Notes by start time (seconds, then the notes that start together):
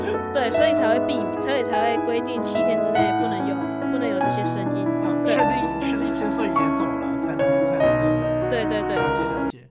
Already playing: F#2 A3 B3 F#4 D#5
0.14 A4
0.37 B4
0.54 G#2 E5
0.77 G#3
0.96 B3
1.17 E4
1.37 G#4
1.56 B4
1.73 G#4 G#5
1.96 E4
2.18 B3
2.37 G#3
2.55 E3 E5
2.77 G#3
2.95 A2 F#5
3.20 E3
3.40 C#4
3.61 E4
3.82 C#4
4.03 C#5
4.21 B2 G#5
4.44 E3
4.66 D4
4.86 E4
5.04 D4
5.25 D5
5.39 C#2 A5
5.62 E3
5.82 C#4
6.02 E4
6.22 C#4
6.39 E4
6.56 C#4 C#6
6.80 E4
7.01 C#4
7.23 E3
7.39 C#3 C#5
7.61 E3
7.80 B1 D#5
8.01 D#3
8.22 D#4
8.42 F#4
8.62 D#4
8.82 F#4
8.96 C#2 A#4
9.19 E3
9.37 C#4